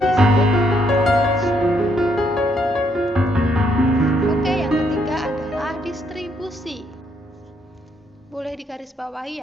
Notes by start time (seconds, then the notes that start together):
Already playing: D#3 G#3 F#4 G#4 C5 F#5
0.02 F#4
0.17 G#1 G#2
0.37 G#3
0.53 F4
0.71 G#4
0.89 C#5
1.06 F5
1.24 C#5
1.43 F4
1.61 F3
1.79 G#3
1.97 F4
2.17 G#4
2.37 C#5
2.57 F5
2.75 C#5
2.95 F4
3.15 G#1
3.35 D#2
3.56 G#2
3.78 C3
4.00 D#3
4.22 G#3
4.46 C4
4.71 D#4
4.96 G#4
5.25 C5
5.52 D#5